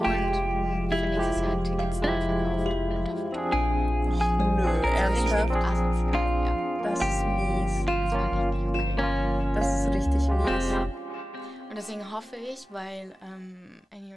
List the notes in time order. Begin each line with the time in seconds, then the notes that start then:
Already playing: F3 G#3 F4 G4
0.05 F1 F4 G4
0.92 E4 G4
1.16 F3 G#3 G4
1.36 F1
1.79 F5
2.02 F3 G#3 E4
2.08 G4
2.66 G4
3.32 C4 D4
3.38 G#4
3.52 A#1 D4 G#4
4.21 G#4
4.40 C5
4.64 C4 D4 G#4
4.84 A#1 A#4
5.26 D4
5.50 C4 D4
5.55 G#4
6.13 D4 F4
6.80 A#3 C#4
6.86 F4
7.00 G1 G4 F5
7.88 F4
8.12 A#3 C#4 F4
8.31 G1
8.74 F4
8.98 A#3 C#4
9.03 F4
9.61 F5
10.05 C#2
10.28 G#3 F4 G4
10.45 F1 G#3 C4 F4
10.49 F4 G4